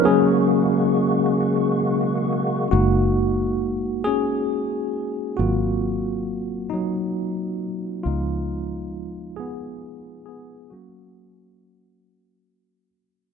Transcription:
<<
  \new Staff \with { instrumentName = "Tine electric piano" } { \time 6/8 \key fis \major \tempo 4. = 45 gis'2 r4 | fis'4. <cis' gis'>4. | fis'4. <fis dis'>4 r8 | <gis eis'>4. <b gis'>4 <b gis'>8 |
fis'2~ fis'8 r8 | }
  \new Staff \with { instrumentName = "Tine electric piano" } { \time 6/8 \key fis \major <fis ais cis'>8 r2 r8 | <gis ais dis'>2. | <fis ais bis eis'>4. r4. | <eis b dis'>8 r2 r8 |
<fis ais cis'>2. | }
  \new Staff \with { instrumentName = "Tonewheel organ" } { \time 6/8 \key fis \major <cis gis ais fis'>2. | r2. | r2. | r2. |
r2. | }
  \new Staff \with { instrumentName = "Fingered electric bass" } { \clef bass \time 6/8 \key fis \major r2. | fis,,2. | gis,,2. | cis,2. |
r2. | }
>>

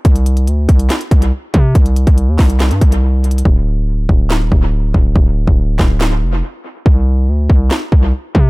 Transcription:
<<
  \new Staff \with { instrumentName = "808-style bass" } { \clef bass \time 4/4 \key c \dorian \tempo 4 = 141 c,4 d,8 c,8 r8 c,8 r8 c8 | c,8. c,8 ees,16 c,8. g,16 c,4. | d,,4. d,,8. ees,,16 d,,4 d,,8 | d,,8. d,,8. d,,4 f,,8 r4 |
c,4 d,8 c,8 r8 c,8 r8 c8 | }
  \new DrumStaff \with { instrumentName = "Drums" } \drummode { \time 4/4 <hh bd>16 hh16 hh16 hh16 hh8 <hh bd>16 hh16 <hc hh sn>16 hh16 <hh bd>16 hh16 r8 <hh bd>8 | <hh bd>16 hh16 hh16 <hh bd>16 hh8 <hc hho bd sn>16 hh16 <hc hh sn>16 hh16 <hh bd>16 hh16 \tuplet 3/2 { r16 r16 r16 hh16 hh16 hh16 } | bd4 r8 bd8 <hc sn>8 bd8 r8 bd8 | bd8. bd16 r8 <hc bd sn>8 <hc sn>4 r4 |
bd4 r8 bd8 <hc sn>8 bd8 r8 bd8 | }
>>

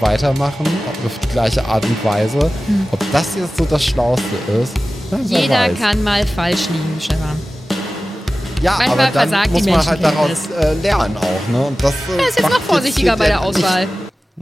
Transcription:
\new DrumStaff \with { instrumentName = "Drums" } \drummode { \time 4/4 \tempo 4 = 102 <bd cymr>8 cymr8 <cymr sn>8 cymr8 <bd cymr>8 <bd cymr>8 <cymr sn>8 cymr8 | <hho bd>4 <hho sn>4 <hho bd>8 bd8 <hho sn>4 | <hho bd>4 <hho sn>4 <hho bd>8 bd8 <hho sn>4 | <hho bd>4 <hho sn>4 <hho bd>16 sn16 bd8 <hho sn>4 |
<hho bd>8 bd8 <hho sn>4 <hho bd>8 bd8 <hho sn>4 | <cymc bd>4 <hho sn>4 <hho bd>8 bd8 <hho sn>4 | }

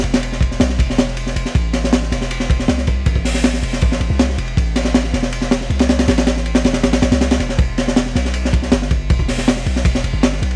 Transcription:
<<
  \new Staff \with { instrumentName = "808-style bass" } { \clef bass \time 4/4 \key a \minor \tempo 4 = 159 e,,4. b,,8 e,,4. e,,16 r16 | a,,4. e,,4. c,4 | a,,4. e,,8 a,,8 a,,16 c,8. e,,8 | a,,4. e,,4. c,4 |
a,,4. e,,8 a,,8 a,,16 c,8. e,,8 | e,,4. b,,4. g,,4 | e,,4. b,,8 e,,8 e,,16 g,,8. b,,8 | }
  \new DrumStaff \with { instrumentName = "Drums" } \drummode { \time 4/4 cymr16 <cymr sn>16 cymr16 sn16 <bd cymr>16 sn16 <cymr sn>16 sn16 <bd cymr>16 sn16 <cymr sn>16 sn16 cymr16 sn16 cymr16 sn16 | <bd cymr>8 <cymr sn>16 sn16 <cymr sn>16 sn16 <cymr sn>16 sn16 cymr16 sn16 <bd cymr>16 sn16 <cymr sn>16 sn16 <bd cymr>8 | <bd cymr>16 bd16 <hho sn>16 sn16 <cymr sn>16 sn16 cymr16 sn16 <bd cymr>16 sn16 cymr8 <cymr sn>16 sn16 cymr16 cymr16 | <bd cymr>8 <cymr sn>16 sn16 <cymr sn>16 sn16 <cymr sn>16 sn16 cymr16 sn16 <cymr sn>16 sn16 cymr16 <cymr sn>16 <cymr sn>16 <cymr sn>16 |
<cymr sn>16 <cymr sn>16 <cymr sn>16 sn16 cymr16 <cymr sn>16 <cymr sn>16 <cymr sn>16 <cymr sn>16 <cymr sn>16 <cymr sn>16 <cymr sn>16 <cymr sn>16 <cymr sn>16 <cymr sn>16 sn16 | <bd cymr>8 <cymr sn>16 sn16 <cymr sn>16 sn16 <cymr sn>16 sn16 cymr16 sn16 <bd cymr>16 sn16 <cymr sn>16 sn16 <bd cymr>8 | <bd cymr>16 bd16 <hho sn>16 sn16 <cymr sn>16 sn16 cymr16 sn16 <bd cymr>16 sn16 cymr8 <cymr sn>16 sn16 cymr16 cymr16 | }
>>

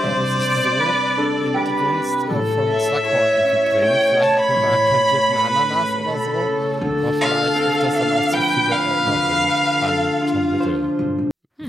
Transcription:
<<
  \new Staff \with { instrumentName = "Violin" } { \time 3/4 \key a \minor \tempo 4 = 80 d''2~ d''8 r8 | r8 e''4. g''8 a''16 b''16~ | b''2~ b''8 r8 | r8 f''4 f''8 g''8 f''8~ |
f''2 r4 | }
  \new Staff \with { instrumentName = "Clean electric guitar" } { \time 3/4 \key a \minor r2 g''16 b''8.~ | b''8. r8. e''4.~ | e''4 a'2~ | a'8 r8 c'2~ |
c'8 a'4. c''4 | }
  \new Staff \with { instrumentName = "Viola" } { \time 3/4 \key a \minor c''4 b'8 a'8 b'4 | a'4 cis''2~ | cis''4 b'4 a'4 | a'2 b'4~ |
b'4 a'8 f'4 r8 | }
  \new Staff \with { instrumentName = "Analog synth pad" } { \time 3/4 \key a \minor <c g d'>2. | <a e' cis''>2.~ | <a e' cis''>2. | <d f'>2.~ |
<d f'>2. | }
  \new Staff \with { instrumentName = "Steel-string acoustic guitar" } { \clef bass \time 3/4 \key a \minor << { r4. d'4. | r4. cis'4. | r4. cis'4. | r4. d'4. |
r4. d'4. | } \\ { c2 g4 | a,2 a4 | a,2 b,8 cis8 | d2 f4 |
d2 f4 | } >> }
  \new Staff \with { instrumentName = "Upright bass" } { \clef bass \time 3/4 \key a \minor c,8 r2 r8 | a,,8 r2 r8 | a,,8 r2 r8 | d,8 r2 r8 |
d,8 r2 g,,16 a,,16 | }
>>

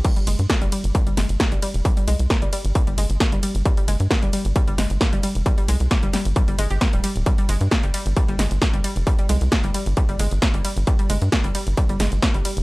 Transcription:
<<
  \new Staff \with { instrumentName = "Synth arpeggio sound" } { \clef bass \time 4/4 \key g \phrygian \tempo 4 = 133 g16 g16 aes16 r16 bes16 g16 g16 r16 g16 g16 aes16 r16 bes16 g16 g16 r16 | g16 g16 aes16 r16 bes16 g16 g16 r16 g16 g16 aes16 r16 bes16 g16 g16 r16 | g16 g16 aes16 r16 bes16 g16 g16 r16 g16 g16 aes16 r16 bes16 g16 g16 r16 | g16 g16 aes16 r16 bes16 g16 g16 r16 g16 g16 aes16 g'16 bes16 g16 g16 r16 |
g16 g16 aes16 r16 bes16 g16 g16 r16 g16 g16 aes16 r16 bes16 g16 g16 r16 | g16 g16 aes16 r16 bes16 g16 g16 r16 g16 g16 aes16 r16 bes16 g16 g16 r16 | g16 g16 aes16 r16 bes16 g16 g16 r16 g16 g16 aes16 r16 bes16 g16 g16 r16 | }
  \new Staff \with { instrumentName = "Analog synth bass" } { \clef bass \time 4/4 \key g \phrygian r8 g,,16 g,16 r16 g,,16 r16 g,,16 r16 g,,16 g,,16 g,,16 r16 g,,16 r16 f,,16 | r8 c,16 c,16 r16 g,,16 r16 g,,16 r16 g,,16 g,,16 g,,16 r16 g,,16 r16 g,,16 | r8 g,,16 g,16 r16 g,,16 r16 g,,16 r16 g,,16 g,,16 g,,16 r16 g,,16 r16 f,,16 | r8 c,16 c,16 r16 g,,16 r16 g,,16 r16 g,,16 g,,16 g,,16 r16 d,,16 r16 d,,16 |
r8 g,,16 g,16 r16 g,,16 r16 g,,16 r16 g,,16 g,,16 g,,16 r16 g,,16 r16 f,,16 | r8 c,16 c,16 r16 g,,16 r16 g,,16 r16 g,,16 g,,16 g,,16 r16 g,,16 r16 g,,16 | r8 g,,16 g,16 r16 g,,16 r16 g,,16 r16 g,,16 g,,16 g,,16 r16 g,,16 r16 f,,16 | }
  \new DrumStaff \with { instrumentName = "Drums" } \drummode { \time 4/4 <cymc hh bd>16 hh16 <hho cymr>16 hh16 <hh bd sn>16 hh16 <hho cymr>16 hh16 <hh bd>16 hh16 <hho cymr sn>16 hh16 <hh bd sn>16 hh16 <hho cymr>16 hh16 | <hh bd>16 hh16 <hho cymr>16 hh16 <hh bd sn>16 hh16 <hho cymr>16 hh16 <hh bd>16 hh16 <hho cymr>16 hh16 <hh bd sn>16 hh16 <hho cymr>16 hh16 | <hh bd>16 hh16 <hho cymr>16 hh16 <hh bd sn>16 hh16 <hho cymr>16 hh16 <hh bd>16 hh16 <hho cymr sn>16 hh16 <hh bd sn>16 hh16 <hho cymr>16 hh16 | <hh bd>16 hh16 <hho cymr>16 hh16 <hh bd sn>16 hh16 <hho cymr sn>16 hh16 <hh bd>16 hh16 <hho cymr>16 hh16 <hh bd sn>16 hh16 <hho cymr>16 hh16 |
<hh bd>16 hh16 <hho cymr>16 hh16 <hh bd sn>16 hh16 <hho cymr>16 hh16 <hh bd>16 hh16 <hho cymr sn>16 hh16 <hh bd sn>16 hh16 <hho cymr>16 hh16 | <hh bd>16 hh16 <hho cymr>16 hh16 <hh bd sn>16 hh16 <hho cymr>16 hh16 <hh bd>16 hh16 <hho cymr>16 hh16 <hh bd sn>16 hh16 <hho cymr>16 hh16 | <hh bd>16 hh16 <hho cymr>16 hh16 <hh bd sn>16 hh16 <hho cymr>16 hh16 <hh bd>16 hh16 <hho cymr sn>16 hh16 <hh bd sn>16 hh16 <hho cymr>16 hh16 | }
>>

